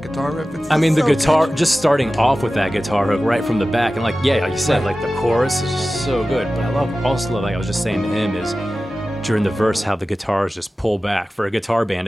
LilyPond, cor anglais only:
\new Staff \with { instrumentName = "Cor anglais" } { \time 12/8 \key aes \mixolydian \tempo 4. = 122 aes4. aes8 bes8 aes8 aes4. aes8 aes8 bes8 | aes8 f8 ges8 aes8 ges8 aes8 aes4 c'4. des'8 | a'4 ges'8 des'4 f'8 ges'4 f'8 des'4. | des'4 c'8 bes4. des'4 r2 |
aes4. des'8 c'8 bes8 aes8 bes4 aes8 ges8 f8 | }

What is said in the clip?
guitar riff. It's I mean, the so guitar, catchy. just starting off with that guitar hook right from the back, and like, yeah, like you said, Right. like the chorus is so good. But I love, also love, like I was just saying to him, is during the verse how the guitars just pull back for a guitar band.